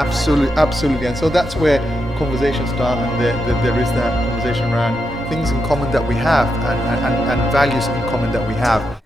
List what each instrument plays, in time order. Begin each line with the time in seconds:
Already playing: double bass section A#1, sub bass A#1, harp A#2 A#3, cello section A#2, synth texture C#4 C5 F5, viola section C#4, violin section C5 F5 A#5 C6 F6
0.28 harp A#2, taiko
0.60 harp A#2, taiko low-mid
0.92 harp A#3
1.24 harp A#3, taiko low-mid
1.55 sub bass A#1, double bass section A#1, harp A#2, cello section A#2, viola section C#4, synth texture C#4 C5 F5, celesta F#4 F5, violin section C5 F5 A#5 C6, taiko
1.89 harp A#3
2.21 harp A#2, taiko
2.54 harp A#2
2.85 harp A#3, celesta G#5, violin section F6
3.18 harp A#3
3.50 harp A#2, taiko
3.83 harp A#3
4.15 harp A#2, taiko
4.48 harp A#2
4.78 harp A#3, celesta A#5
5.12 harp A#3
5.43 double bass section A#1, sub bass A#1, harp A#2, cello section A#2, viola section C#4, synth texture C#4 C5, violin section C5 F5 A#5, taiko
5.47 synth texture F5
5.77 harp A#3
6.09 harp A#2, violin section E6, taiko
6.42 harp A#2
6.74 harp A#3
7.06 harp A#3
7.37 harp A#2, taiko
7.70 harp A#3, celesta A#5
8.02 harp A#2, taiko
8.35 harp A#2
8.66 harp A#3, celesta G#4 G#5